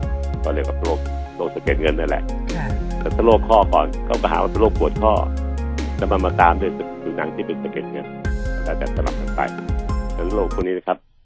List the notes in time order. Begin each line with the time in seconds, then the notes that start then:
Already playing: C#3 C#4 F4 G#4 C#5 F5 G#5
0.03 C#2 C#5, kick, closed hi-hat
0.23 F5, closed hi-hat
0.34 C#2, kick
0.44 C#5, closed hi-hat
0.64 G#5, closed hi-hat
0.85 C#5, finger snap, snare, closed hi-hat
1.06 F5, cross-stick, closed hi-hat
1.26 G#5
1.47 F5
1.67 F1 G#3 C4 G#4 C5, kick, closed hi-hat
1.88 F1 C4 C5 F5, closed hi-hat
2.08 C5, closed hi-hat
2.29 A#3 A#4 G#5, closed hi-hat
2.49 C5, finger snap, snare, closed hi-hat
2.60 G#3 G#4
2.70 F1 F5, kick, cross-stick, closed hi-hat
2.80 F3 F4
2.91 G#5, closed hi-hat
3.01 cross-stick
3.11 F1 G#3 G#4 F5, kick, closed hi-hat
3.32 F1 G#3 G#4 C5, kick, closed hi-hat
3.52 C4 C5 F5, closed hi-hat
3.62 F1, kick
3.73 C5, closed hi-hat
3.93 A#3 A#4 G#5, closed hi-hat
4.14 C5, finger snap, snare, closed hi-hat
4.24 G#3 G#4
4.34 F5, cross-stick, closed hi-hat
4.45 F3 F4
4.55 F1 G#5, kick, closed hi-hat
4.65 F1, kick, cross-stick
4.75 F1 G#3 G#4 F5, kick, open hi-hat
4.96 C#2 C#3 G#3 F4 G#4, kick, closed hi-hat
5.17 C#2 C4 C5 F5, closed hi-hat
5.37 C#5, closed hi-hat
5.58 A#3 A#4 G#5, closed hi-hat
5.78 C#5, finger snap, snare, closed hi-hat
5.89 G#3 G#4
5.99 C#2 F5, kick, cross-stick, closed hi-hat
6.09 F3 F4
6.19 G#5, closed hi-hat
6.30 G#2, cross-stick
6.40 C#2 G#3 G#4 F5, kick, closed hi-hat
6.60 G#3 G#4
6.81 C4 C5 F5
7.02 C#5
7.22 A#3 A#4 G#5
7.42 C#5
7.52 G#3 G#4
7.63 F5
7.74 F3 F4
7.84 G#5
8.04 G#3 G#4 F5
8.24 F1 G#3 C4 F4 G#4 C5 G6, kick, closed hi-hat, crash
8.45 F1 C4 C5 F5, closed hi-hat
8.66 C5, closed hi-hat
8.86 A#3 A#4 G#5, closed hi-hat
8.97 F1, kick
9.07 C5, finger snap, snare, closed hi-hat
9.17 G#3 G#4
9.27 F5 F6, closed hi-hat
9.38 F3 F4
9.48 G#5, closed hi-hat
9.58 cross-stick
9.68 F1 G#3 G#4 F5, kick, closed hi-hat
9.79 closed hi-hat
9.89 F1 G#3 G#4 C5 C6, kick, closed hi-hat
10.10 C4 C5 F5, closed hi-hat
10.30 C5, closed hi-hat
10.51 A#3 A#4 G#5 D#6, closed hi-hat